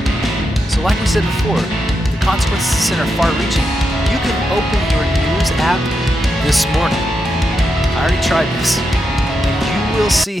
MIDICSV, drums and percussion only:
0, 0, Header, 1, 2, 480
1, 0, Start_track
1, 0, Key_signature, 4, "minor"
1, 0, Tempo, 335196
1, 1277, Time_signature, 4, 2, 24, 8
1, 14662, End_track
2, 0, Start_track
2, 0, Title_t, "Drums"
2, 89, Note_on_c, 9, 36, 99
2, 232, Note_off_c, 9, 36, 0
2, 323, Note_on_c, 9, 52, 64
2, 339, Note_on_c, 9, 38, 115
2, 466, Note_off_c, 9, 52, 0
2, 482, Note_off_c, 9, 38, 0
2, 804, Note_on_c, 9, 36, 98
2, 810, Note_on_c, 9, 52, 68
2, 948, Note_off_c, 9, 36, 0
2, 953, Note_off_c, 9, 52, 0
2, 1042, Note_on_c, 9, 36, 85
2, 1186, Note_off_c, 9, 36, 0
2, 1282, Note_on_c, 9, 36, 122
2, 1283, Note_on_c, 9, 52, 73
2, 1425, Note_off_c, 9, 36, 0
2, 1426, Note_off_c, 9, 52, 0
2, 1518, Note_on_c, 9, 36, 89
2, 1637, Note_off_c, 9, 36, 0
2, 1637, Note_on_c, 9, 36, 91
2, 1764, Note_on_c, 9, 52, 53
2, 1781, Note_off_c, 9, 36, 0
2, 1907, Note_off_c, 9, 52, 0
2, 1995, Note_on_c, 9, 36, 91
2, 2138, Note_off_c, 9, 36, 0
2, 2238, Note_on_c, 9, 52, 62
2, 2254, Note_on_c, 9, 38, 110
2, 2382, Note_off_c, 9, 52, 0
2, 2397, Note_off_c, 9, 38, 0
2, 2706, Note_on_c, 9, 36, 89
2, 2708, Note_on_c, 9, 52, 58
2, 2849, Note_off_c, 9, 36, 0
2, 2851, Note_off_c, 9, 52, 0
2, 2943, Note_on_c, 9, 36, 93
2, 3087, Note_off_c, 9, 36, 0
2, 3180, Note_on_c, 9, 36, 127
2, 3182, Note_on_c, 9, 52, 68
2, 3323, Note_off_c, 9, 36, 0
2, 3325, Note_off_c, 9, 52, 0
2, 3421, Note_on_c, 9, 36, 96
2, 3539, Note_off_c, 9, 36, 0
2, 3539, Note_on_c, 9, 36, 97
2, 3666, Note_on_c, 9, 52, 56
2, 3682, Note_off_c, 9, 36, 0
2, 3810, Note_off_c, 9, 52, 0
2, 3901, Note_on_c, 9, 36, 104
2, 4044, Note_off_c, 9, 36, 0
2, 4168, Note_on_c, 9, 38, 75
2, 4312, Note_off_c, 9, 38, 0
2, 4406, Note_on_c, 9, 38, 59
2, 4549, Note_off_c, 9, 38, 0
2, 4617, Note_on_c, 9, 36, 89
2, 4637, Note_on_c, 9, 38, 93
2, 4760, Note_off_c, 9, 36, 0
2, 4780, Note_off_c, 9, 38, 0
2, 4866, Note_on_c, 9, 38, 98
2, 5010, Note_off_c, 9, 38, 0
2, 5098, Note_on_c, 9, 36, 127
2, 5099, Note_on_c, 9, 49, 121
2, 5099, Note_on_c, 9, 57, 70
2, 5242, Note_off_c, 9, 36, 0
2, 5242, Note_off_c, 9, 49, 0
2, 5242, Note_off_c, 9, 57, 0
2, 5458, Note_on_c, 9, 36, 101
2, 5580, Note_on_c, 9, 57, 61
2, 5602, Note_off_c, 9, 36, 0
2, 5723, Note_off_c, 9, 57, 0
2, 5819, Note_on_c, 9, 36, 95
2, 5962, Note_off_c, 9, 36, 0
2, 6063, Note_on_c, 9, 57, 62
2, 6079, Note_on_c, 9, 38, 110
2, 6206, Note_off_c, 9, 57, 0
2, 6222, Note_off_c, 9, 38, 0
2, 6544, Note_on_c, 9, 57, 61
2, 6687, Note_off_c, 9, 57, 0
2, 6781, Note_on_c, 9, 36, 93
2, 6924, Note_off_c, 9, 36, 0
2, 7020, Note_on_c, 9, 36, 122
2, 7021, Note_on_c, 9, 57, 69
2, 7163, Note_off_c, 9, 36, 0
2, 7164, Note_off_c, 9, 57, 0
2, 7382, Note_on_c, 9, 36, 102
2, 7503, Note_on_c, 9, 57, 60
2, 7525, Note_off_c, 9, 36, 0
2, 7646, Note_off_c, 9, 57, 0
2, 7738, Note_on_c, 9, 36, 105
2, 7881, Note_off_c, 9, 36, 0
2, 7984, Note_on_c, 9, 57, 71
2, 8000, Note_on_c, 9, 38, 124
2, 8127, Note_off_c, 9, 57, 0
2, 8143, Note_off_c, 9, 38, 0
2, 8464, Note_on_c, 9, 57, 75
2, 8607, Note_off_c, 9, 57, 0
2, 8699, Note_on_c, 9, 36, 92
2, 8842, Note_off_c, 9, 36, 0
2, 8936, Note_on_c, 9, 36, 127
2, 8937, Note_on_c, 9, 57, 78
2, 9079, Note_off_c, 9, 36, 0
2, 9080, Note_off_c, 9, 57, 0
2, 9295, Note_on_c, 9, 36, 101
2, 9414, Note_on_c, 9, 57, 61
2, 9438, Note_off_c, 9, 36, 0
2, 9557, Note_off_c, 9, 57, 0
2, 9655, Note_on_c, 9, 36, 93
2, 9798, Note_off_c, 9, 36, 0
2, 9894, Note_on_c, 9, 57, 65
2, 9909, Note_on_c, 9, 38, 110
2, 10037, Note_off_c, 9, 57, 0
2, 10053, Note_off_c, 9, 38, 0
2, 10386, Note_on_c, 9, 57, 70
2, 10529, Note_off_c, 9, 57, 0
2, 10625, Note_on_c, 9, 36, 93
2, 10768, Note_off_c, 9, 36, 0
2, 10865, Note_on_c, 9, 36, 127
2, 10869, Note_on_c, 9, 57, 67
2, 11008, Note_off_c, 9, 36, 0
2, 11012, Note_off_c, 9, 57, 0
2, 11226, Note_on_c, 9, 36, 106
2, 11341, Note_on_c, 9, 57, 52
2, 11369, Note_off_c, 9, 36, 0
2, 11484, Note_off_c, 9, 57, 0
2, 11582, Note_on_c, 9, 36, 103
2, 11725, Note_off_c, 9, 36, 0
2, 11810, Note_on_c, 9, 57, 68
2, 11826, Note_on_c, 9, 38, 114
2, 11953, Note_off_c, 9, 57, 0
2, 11969, Note_off_c, 9, 38, 0
2, 12302, Note_on_c, 9, 57, 72
2, 12445, Note_off_c, 9, 57, 0
2, 12560, Note_on_c, 9, 38, 73
2, 12703, Note_off_c, 9, 38, 0
2, 12780, Note_on_c, 9, 57, 72
2, 12787, Note_on_c, 9, 36, 127
2, 12923, Note_off_c, 9, 57, 0
2, 12930, Note_off_c, 9, 36, 0
2, 13151, Note_on_c, 9, 36, 104
2, 13270, Note_on_c, 9, 57, 59
2, 13294, Note_off_c, 9, 36, 0
2, 13414, Note_off_c, 9, 57, 0
2, 13515, Note_on_c, 9, 36, 93
2, 13658, Note_off_c, 9, 36, 0
2, 13753, Note_on_c, 9, 57, 70
2, 13769, Note_on_c, 9, 38, 125
2, 13897, Note_off_c, 9, 57, 0
2, 13912, Note_off_c, 9, 38, 0
2, 14230, Note_on_c, 9, 57, 64
2, 14373, Note_off_c, 9, 57, 0
2, 14476, Note_on_c, 9, 36, 96
2, 14620, Note_off_c, 9, 36, 0
2, 14662, End_track
0, 0, End_of_file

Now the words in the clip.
So, like we said before, the consequences of sin are far reaching. You can open your news app this morning. I already tried this. And you will see